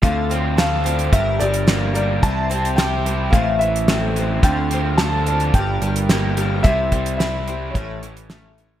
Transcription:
<<
  \new Staff \with { instrumentName = "Grand piano" } { \time 4/4 \key d \minor \tempo 4 = 109 f''4 f''4 e''8 d''4 d''8 | a''4 g''4 f''8 e''4 r8 | g''4 a''4 g''4. r8 | e''4 e''4 cis''4. r8 | }
  \new Staff \with { instrumentName = "Twelve-string acoustic guitar" } { \time 4/4 \key d \minor <d a c' f' c''>8 <c' f' c''>8 <a c' f' c''>8 <c' f' c''>8 <g d' g' bes'>8 <d' g' bes'>8 <g d' g' bes'>8 <d' g' bes'>8 | <c e g c' e' c''>8 <g c' e' c''>8 <g c' e' c''>8 <g c' e' c''>8 <a, e a c' e' c''>8 <a c' e' c''>8 <a c' e' c''>8 <a c' e' c''>8 | <d a c' f' c''>8 <c' f' c''>8 <a c' f' c''>8 <c' f' c''>8 <g d' g' bes'>8 <d' g' bes'>8 <g d' g' bes'>8 <d' g' bes'>8 | <c e g c' e' c''>8 <g c' e' c''>8 <g c' e' c''>8 <g c' e' c''>8 <a, e a cis' e' cis''>8 <a cis' e' cis''>8 <a cis' e' cis''>8 <a cis' e' cis''>8 | }
  \new Staff \with { instrumentName = "Overdriven electric guitar" } { \clef bass \time 4/4 \key d \minor d8 c'8 a'8 d'8 g,8 g8 bes8 g8 | c8 c'8 g'8 e'8 a,8 e8 c'8 e8 | d8 c'8 a'8 d'8 g,8 g8 bes8 g8 | c8 g8 e'8 c'8 a,8 e8 a8 e8 | }
  \new Staff \with { instrumentName = "Picked electric bass" } { \clef bass \time 4/4 \key d \minor d,2 g,,8 g,,4. | c,2 a,,2 | d,2 g,,8 g,,4. | c,2 a,,2 | }
  \new DrumStaff \with { instrumentName = "Drums" } \drummode { \time 4/4 <hh bd>8 hh8 <hh sn>8 hh16 hh16 <hh bd>8 hh16 hh16 <hh sn>8 hh8 | <hh bd>8 hh16 hh16 <hh sn>8 hh8 <hh bd>8 hh16 hh16 <hh sn>8 hh8 | <hh bd>8 hh8 <hh sn>8 hh16 hh16 <hh bd>8 hh16 hh16 <hh sn>8 hh8 | <hh bd>8 <hh bd>16 hh16 <hh sn>8 hh8 <hh bd>8 hh16 hh16 <hh sn>8 hh8 | }
>>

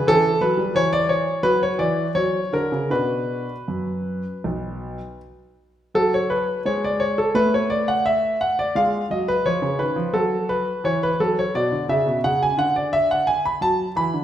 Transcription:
<<
  \new Staff \with { instrumentName = "Grand piano" } { \time 4/4 \key b \minor \tempo 4 = 86 << { a'8 b'8 cis''16 d''16 cis''8 b'16 cis''16 d''8 cis''8 ais'8 | b'2.~ b'8 r8 | \key fis \minor a'16 cis''16 b'8 cis''16 d''16 cis''16 a'16 b'16 cis''16 d''16 fis''16 e''8 fis''16 d''16 | eis''8 dis''16 b'16 cis''8 b'8 a'8 b'8 cis''16 b'16 a'16 cis''16 |
d''8 e''8 fis''16 gis''16 fis''16 d''16 e''16 fis''16 gis''16 b''16 a''8 b''8 | } \\ { r2 fis'4 r4 | r1 | fis'1 | eis'2 fis'2 |
fis'1 | } >> }
  \new Staff \with { instrumentName = "Grand piano" } { \clef bass \time 4/4 \key b \minor e8 fis16 g16 e4 fis8 e8 fis8 d16 cis16 | <b, d' fis'>4 fis,4 b,,4 r4 | \key fis \minor fis4 gis4 a2 | gis8 fis8 eis16 cis16 dis16 eis16 fis4 e8 fis8 |
b,16 d16 cis16 b,16 cis8 d4. fis8 e16 d16 | }
>>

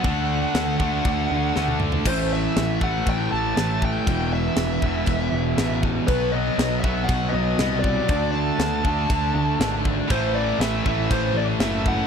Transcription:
<<
  \new Staff \with { instrumentName = "Lead electric guitar" } { \time 4/4 \key a \dorian \tempo 4 = 119 fis''2.~ fis''8 r8 | c''8 e''4 fis''8 g''8 a''4 g''8~ | g''8 e''2. r8 | b'8 dis''4 e''8 fis''8 dis''4 d''8~ |
d''8 a''2. r8 | c''8 d''8 e''8 e''8 c''8 d''8 e''8 fis''8 | }
  \new Staff \with { instrumentName = "Distorted electric guitar" } { \clef bass \time 4/4 \key a \dorian <d a d'>4. <d a d'>2~ <d a d'>8 | r1 | r1 | r1 |
r1 | <a, e a>4. <a, e a>2~ <a, e a>8 | }
  \new Staff \with { instrumentName = "Distorted electric guitar" } { \clef bass \time 4/4 \key a \dorian <d a d'>4. <d a d'>4. <d a d'>4 | <a, e a>4. <a, e a>4. <a, e a>4 | <e, b, e>4. <e, b, e>4. <e, b, e>4 | <b, fis b>4. <b, fis b>4. <b, fis b>4 |
<d a d'>4. <d a d'>4. <d a d'>4 | <a, e a>4. <a, e a>4. <a, e a>4 | }
  \new Staff \with { instrumentName = "Distorted electric guitar" } { \clef bass \time 4/4 \key a \dorian <d a d'>4. <d a d'>4. <d a d'>4 | <a, e a>4. <a, e a>4. <a, e a>4 | <e, b, e>4. <e, b, e>4. <e, b, e>4 | <b, fis b>4. <b, fis b>4. <b, fis b>4 |
<d a d'>4. <d a d'>4. <d a d'>4 | <a, e a>4. <a, e a>4. <a, e a>4 | }
  \new Staff \with { instrumentName = "Picked electric bass" } { \clef bass \time 4/4 \key a \dorian d,4 d,8 d,8 d,8 d,8 d,4 | a,,4 a,,8 a,,8 a,,8 a,,8 a,,4 | e,,4 e,,8 e,,8 e,,8 e,,8 a,,4 | b,,4 b,,8 b,,8 b,,8 b,,8 c,4 |
d,4 d,8 d,8 d,8 d,8 gis,,4 | a,,4 a,,8 a,,8 a,,8 a,,8 fis,,4 | }
  \new DrumStaff \with { instrumentName = "Drums" } \drummode { \time 4/4 <cymc bd>4 <cymc sn>8 bd8 <cymc bd>4 sn16 tommh16 toml16 tomfh16 | <cymc bd>4 <cymc sn>8 bd8 <cymc bd>4 <cymc sn>8 bd8 | <cymc bd>4 <cymc sn>8 bd8 <cymc bd>4 <cymc sn>8 bd8 | <cymc bd>4 <cymc sn>8 bd8 <cymc bd>4 <cymc sn>8 bd8 |
<cymc bd>4 <cymc sn>8 bd8 <cymc bd>4 <cymc sn>8 bd8 | <cymc bd>4 <cymc sn>8 bd8 <cymc bd>4 <cymc sn>8 bd8 | }
>>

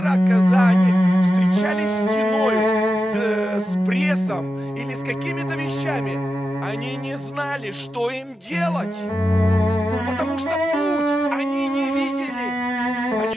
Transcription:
\new Staff \with { instrumentName = "Cello" } { \time 4/4 \key cis \phrygian \tempo 4 = 55 fis4. gis8 a4 gis8 fis8 | cis2. r8 eis16 gis16 | <fis, a>8. b16 cis'16 e'16 d'8 cis'4 b8. a16 | }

